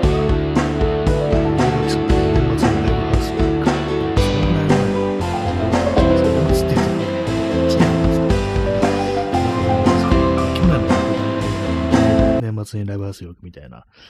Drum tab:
CC |--------|--------|x-------|--------|
HH |o-o-o-o-|o-o-o-o-|--o-o-o-|o-o-o-o-|
SD |--o--oo-|--o--oo-|--o---o-|--o---o-|
BD |oo-ooo--|oo-ooo--|oo-----o|-o-----o|

CC |--------|--------|
HH |o-o-o-o-|o-o-o-o-|
SD |--o---o-|--o---o-|
BD |oo-----o|-o-----o|